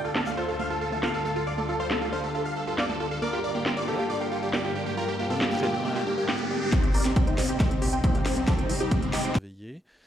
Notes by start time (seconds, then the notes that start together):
Already playing: D2 D3 A3 F4 D5
0.05 F4 A4
0.15 A4 F5, snare
0.26 A3 F5
0.37 F4 A4 C5
0.48 A4 F5
0.59 A3 F5
0.70 F4 A4
0.81 A4 F5
0.92 A3 A4
1.03 F4 A4 F5, snare
1.14 A4 F5
1.25 A3 A4
1.36 F4 A4
1.47 G3 D5 F5
1.58 A3 A4
1.69 F4 A4
1.80 C5 F5
1.91 A3 A4, snare
2.02 F4 A4
2.13 C5 F5
2.24 A3 A4
2.34 F4 A4
2.45 F5
2.56 A3 A4
2.67 F4 A4
2.78 D5 F5, snare
2.89 A3 A4
3.00 F4 A4
3.11 A4 F5
3.22 G2 A#3 F4 A#4 D5, riser
3.33 F4 G4
3.44 D5
3.55 A#3 G4
3.66 F4 G4, snare
3.77 D5
3.88 A#3 G4 A4
3.99 F4 G4
4.10 D5
4.21 A#3 G4
4.32 F4 G4
4.42 G4 D5
4.53 A#3 G4 D5, snare
4.64 F4 G4
4.75 G4 D5
4.86 A#3 G4
4.97 F4 G4 A#4
5.08 G4 D5
5.19 A#3 F4 G4
5.30 F4 A4
5.41 G4 D5, snare
5.52 A#3 G4
5.63 F4 G4
5.74 G4 D5
5.85 A#3 G4
5.96 F4 G4
6.07 D4 G4
6.18 A#3 G4
6.29 F4 G4, snare
6.40 G4
6.50 D4 G4
6.61 G4
6.72 C2 C3 G3 C4 D#4 C5, kick, snare, closed hi-hat, riser
6.83 C4 G4, closed hi-hat
6.94 A#4 D5 G5, open hi-hat
7.05 C4, snare, closed hi-hat
7.16 C4 G4, kick, closed hi-hat
7.27 D#4 C5 G5, closed hi-hat
7.38 C4, snare, open hi-hat
7.49 C4 G4, closed hi-hat
7.60 D#4 C5 G5, kick, snare, closed hi-hat
7.71 C4, closed hi-hat
7.82 C4 G4, open hi-hat
7.93 C4 G5, closed hi-hat
8.04 C4 D#4 C5, kick, closed hi-hat
8.15 C4 G4, closed hi-hat
8.26 C4 G5, snare, open hi-hat, percussion blips
8.37 C4, closed hi-hat
8.48 C4 G4 A4, kick, snare, closed hi-hat
8.58 C4 G5, closed hi-hat
8.69 C4, open hi-hat
8.80 D#4 G4, closed hi-hat
8.91 C4 G5, kick, closed hi-hat
9.02 C4, closed hi-hat
9.13 D#4 G4, snare, open hi-hat
9.24 C4 G5, closed hi-hat
9.35 C4, kick, snare, closed hi-hat